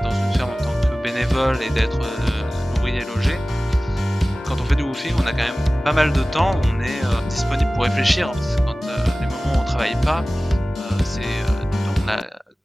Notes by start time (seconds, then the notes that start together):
Already playing: G3 D4 F4 A4 A#4 F5
0.01 G1
0.10 G2 G3 D4 F4 A#4, open hi-hat
0.34 G2 D#5, kick, snare, closed hi-hat, tambourine
0.48 G3 D4 F4 A#4
0.58 D2, open hi-hat
0.63 D5
0.73 A#1
0.82 C2 C3 A#3 D4 D#4 F4, kick, closed hi-hat
1.07 open hi-hat
1.21 A#1, snare
1.30 C3 A#3 D4 D#4 F4, kick, snare, closed hi-hat, tambourine
1.34 C5
1.45 C2
1.54 C3 A#3 D4 D#4 F4, open hi-hat
1.58 A#4
1.69 D2
1.78 kick, closed hi-hat
1.93 C2
2.03 C3 A#3 D4 D#4 F4, open hi-hat
2.17 A#1
2.27 D2, kick, snare, closed hi-hat, tambourine
2.41 C3 A#3 D4 D#4 F4
2.51 F1, open hi-hat
2.75 G1 G3 D4 F4 A#4, kick, closed hi-hat
3.00 open hi-hat
3.15 G2
3.24 G1 G3 D4 F4 A#4, kick, snare, closed hi-hat, tambourine
3.48 A#1 G3 D4 F4 A#4, open hi-hat
3.73 kick, closed hi-hat
3.87 G1
3.96 G2 G3 D4 F4 A#4, open hi-hat
4.21 G2, kick, snare, closed hi-hat, tambourine
4.34 G3 D4 F4 C5
4.45 D2, open hi-hat
4.60 A#1
4.69 C2 C3 A#3 D4 D#4 F4, kick, closed hi-hat
4.94 open hi-hat
5.08 A#1, snare
5.18 C3 A#3 D4 D#4 F4, kick, snare, closed hi-hat, tambourine
5.32 C2
5.41 C3 A#3 D4 D#4 F4, open hi-hat
5.57 D2
5.66 C2, kick, closed hi-hat
5.90 A#1 C3 A#3 D4 D#4 F4 G5, open hi-hat
6.05 D2
6.15 G1 D#5, kick, snare, tambourine
6.28 C3 A#3 D4 D#4 F4
6.39 G1 D5, mid tom
6.53 F1, floor tom
6.63 G1 G3 D4 F4 A#4, kick, closed hi-hat, low conga
6.87 open hi-hat, high conga
7.02 G2, snare
7.11 G1 G3 D4 F4 A#4, kick, snare, closed hi-hat, tambourine
7.25 high conga, low conga
7.35 A#1 G3 D4 F4 G4 F5, open hi-hat, muted conga
7.43 A4
7.59 kick, closed hi-hat, muted conga, high conga
7.75 G1
7.84 G2 G3 D4 F4 A#4, open hi-hat, muted conga, high conga
8.09 G2 D#5, kick, snare, closed hi-hat, tambourine
8.21 G3 D4 F4 A#4, high conga
8.33 D2 D5, open hi-hat, low conga
8.48 A#1
8.57 C2 C3 A#3 D4 D#4 F4, kick, closed hi-hat, muted conga, low conga
8.82 D#5, open hi-hat, muted conga, high conga
8.96 A#1, snare
9.06 C3 A#3 D4 D#4 F4 F5, kick, snare, closed hi-hat, tambourine
9.19 C2, high conga, low conga
9.30 C3 A#3 D4 D#4 F4 F5, open hi-hat
9.44 D2
9.54 kick, closed hi-hat, muted conga, high conga
9.69 C2
9.78 C3 A#3 D4 D#4 F4, open hi-hat, high conga
9.93 A#1
10.03 D2, kick, snare, closed hi-hat, tambourine
10.16 C3 A#3 D4 D#4 G4, high conga
10.26 F1, open hi-hat, muted conga, low conga
10.50 G1 G3 D4 F4 A#4, kick, closed hi-hat, low conga
10.75 open hi-hat, muted conga, high conga
10.90 G2, snare
10.99 G1 G3 D4 F4 C5, kick, snare, closed hi-hat, tambourine
11.14 high conga, low conga
11.23 A#1 G3 D4 F4 G4, open hi-hat
11.47 kick, closed hi-hat, high conga
11.62 G1
11.72 G2 G3 D4 F4 A#4, open hi-hat, high conga
11.96 G2, kick, snare, closed hi-hat, tambourine, muted conga
12.09 G3 D4 F4 A#4, high conga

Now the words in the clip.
dans une ferme en tant que bénévole et d'être euh, nourri et logé, quand on fait du woofing, on a quand même pas mal de temps on est euh, disponible pour réfléchir. Quand les moments où on travaille pas, c'est du temps on a